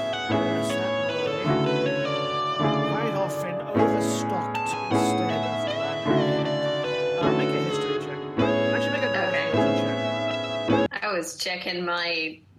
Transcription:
Already playing: A2 B3 C#4 E4 G#4 E5
0.13 F#5
0.29 A2 B3 C#4 E4 E5
0.34 G#4
0.70 C#5
1.09 B4
1.27 A4
1.44 C#3 D3 A3 E4
1.50 F#4
1.66 B4
1.86 C#5
2.05 D5
2.59 C#3 D3 A3 E4
2.64 G#4
3.75 A2 B3 C#4 E4
3.79 G#4
4.55 A5
4.74 G#5
4.90 A2 B3 C#4 E4 F#5
4.95 G#4
5.30 E5
5.68 E5
6.06 C#3 D3 A3 E4
6.10 F#4
6.22 D5
6.45 D5
6.84 B4
7.21 D3 A3 C#4 E4 A4
7.26 F#4
7.74 G#4
8.37 A2 B3 C#4 E4 C#5
8.42 G#4
9.52 A2 B3 C4 E4 E5
9.57 G#4
9.61 C#4
10.31 E5
10.67 A2 B3 C#4 E4 C#5
10.73 G#4

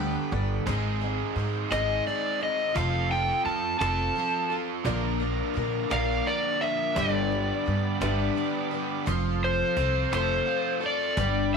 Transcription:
Already playing: D2 G2 D3 G3 B3 D4 G4 B5
0.00 A4
0.31 G1 G3 B3 D4 A4, cajon slap
0.66 G#1 G#2 D#3 G#3 C4 D#4 G#4, cajon bass
1.01 G#3 C4 D#4 G#4, cajon slap
1.36 G#2 G#3 C4 D#4 G#4, cajon slap
1.70 G#1 G#2 D#3 G#3 C4 D#4 G#4 D#5, cajon slap
2.06 G#3 C4 D#4 G#4 D5, cajon slap
2.40 G#3 C4 D#4 G#4 D#5, cajon slap
2.75 F1 F3 C4 F4 A4 F5, cajon bass
3.10 C4 F4 A4 G5, cajon slap
3.45 F2 F3 C4 F4 A5, cajon slap
3.49 A4
3.79 F1 F3 C4 F4 A4 A5, cajon bass, cajon slap
4.15 F3 C4 F4 A4, cajon slap
4.50 C4 F4 A4, cajon slap
4.84 A#1 A#2 D3 F3 A#3 D4 F4 A#4 D5 A#5, cajon bass
5.20 F3 A#3 D4 A#4, cajon slap
5.54 A#2 F3 A#3 D4 A#4, cajon slap
5.90 A#1 A#2 D3 F3 A#3 D4 F4 A#4 D5 F5, cajon slap
6.25 F3 A#3 D4 D5, cajon slap
6.29 A#4
6.61 F3 A#3 D4 A#4 E5, cajon slap
6.95 G1 G2 D3 G3 B3 D4 G4 B4 D5 B5, cajon bass
7.31 G3 B3 D4 B4, cajon slap
7.66 G2 G3 B3 D4 B4, cajon slap
8.01 G1 G2 D3 G3 B3 D4 G4 B4 E5, cajon bass, cajon slap
8.35 G3 B3 D4 B4, cajon slap
8.71 G3 B3 D4 B4, cajon slap
9.06 F1 F3 C4 F4 A4 F5 C6, cajon bass
9.42 C5, cajon slap
9.76 C2 F3 C4 F4 A4, cajon bass
10.12 F1 F3 A3 C4 F4 A4 C5, cajon slap
10.47 F4, cajon slap
10.81 C4 F4 A4, cajon slap
10.86 D5
11.17 G1 G2 D3 G3 B3 D4 G4 B4 D5 B5, cajon bass
11.53 cajon slap

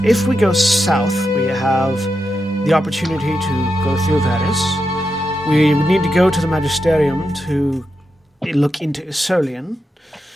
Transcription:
Already playing: G1 G2 B4
2.96 F#1 F#2 A4 C#6 D#6
4.79 E6
5.79 F6

